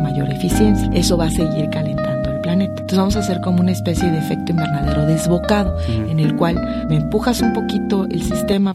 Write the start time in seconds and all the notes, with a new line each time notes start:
Already playing: A1 G3 B3 C#4 F#4 D#5 F#5
0.49 G#1 G3 A#3 C4 D#4
0.55 G5
1.36 G#2
1.41 D#5
1.95 D#5, muted upright bass stroke
2.23 G2
3.09 G#2
3.16 F5
3.96 F2 G3 G#3 C4 D#4
4.01 G5
4.58 F5
4.82 D2
4.87 D#5
5.44 D5
5.66 E2
6.23 G#3 A#3 B3 D4
6.53 B1 E5
7.39 D#2 G3 A#3 C4 F4
7.43 G5
8.24 D2
8.31 D#5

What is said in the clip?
mayor eficiencia. Eso va a seguir calentando el planeta. Entonces vamos a hacer como una especie de efecto invernadero desbocado, en el cual me empujas un poquito el sistema